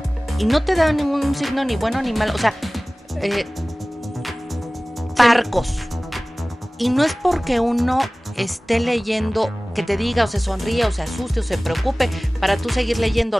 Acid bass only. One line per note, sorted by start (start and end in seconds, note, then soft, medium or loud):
0.05 0.11 D1 medium
0.28 0.38 D2 loud
0.40 0.44 D2 medium
0.52 0.56 F#2 medium
0.75 0.82 F#2 medium
0.87 0.93 A2 loud
0.99 1.03 D2 medium
1.22 1.32 D2 loud
1.34 1.40 D3 medium
1.45 1.52 D1 medium
1.69 1.79 D2 loud
1.92 1.96 F#2 medium
2.16 2.22 D2 loud
2.28 2.37 D2 loud
2.39 2.49 A2 medium
2.62 2.66 E2 medium
2.74 2.78 E2 loud
2.86 2.90 E2 medium
3.09 3.19 E2 loud
3.21 3.28 E3 medium
3.33 3.39 E1 medium
3.56 3.66 E2 loud
3.68 3.72 E2 medium
3.80 3.84 G#2 medium
4.03 4.10 G#2 medium
4.15 4.21 B2 loud
4.27 4.31 E2 medium
4.50 4.60 E2 loud
4.62 4.68 E3 medium
4.74 4.80 E1 medium
4.97 5.07 E2 loud
5.09 5.13 E2 medium
5.21 5.24 G#2 medium
5.44 5.50 G#2 medium
5.56 5.62 B2 medium
5.67 5.71 E2 medium
5.91 6.01 E2 loud
6.03 6.09 E3 medium
6.14 6.21 E1 medium
6.37 6.47 E2 loud
6.49 6.53 E2 medium
6.61 6.65 G#2 medium
6.84 6.91 G#2 medium
6.96 7.03 B2 loud
7.08 7.12 E2 medium
7.31 7.41 E2 loud
7.43 7.50 E3 medium
7.55 7.61 E1 medium
7.78 7.88 E2 loud
7.90 7.94 E2 medium
8.02 8.06 G#2 medium
8.25 8.32 G#2 medium
8.37 8.43 B2 medium
8.48 8.52 E2 medium
8.72 8.82 E2 loud
8.84 8.90 E3 medium
8.95 9.02 E1 medium
9.19 9.29 E2 loud
9.31 9.35 E2 medium
9.42 9.67 G#2 medium
9.66 9.75 E2 loud
9.78 9.84 E3 medium
9.89 10.02 E2 medium
10.01 10.10 F#2 medium
10.12 10.26 E2 loud
10.24 10.28 E3 medium
10.36 10.40 E2 medium
10.59 10.69 E2 loud
10.71 10.78 E3 medium
10.83 10.89 E1 medium
11.06 11.16 E2 loud
11.18 11.22 E2 medium
11.30 11.34 G#2 medium
11.53 11.60 G#2 medium
11.65 11.71 B2 loud
11.77 11.81 E2 medium
12.00 12.10 E2 loud
12.12 12.18 E3 medium
12.23 12.30 E1 medium
12.47 12.57 E2 loud
12.59 12.63 E2 medium
12.70 12.74 G#2 medium
12.94 13.00 G#2 medium
13.06 13.12 B2 loud
13.17 13.21 E2 medium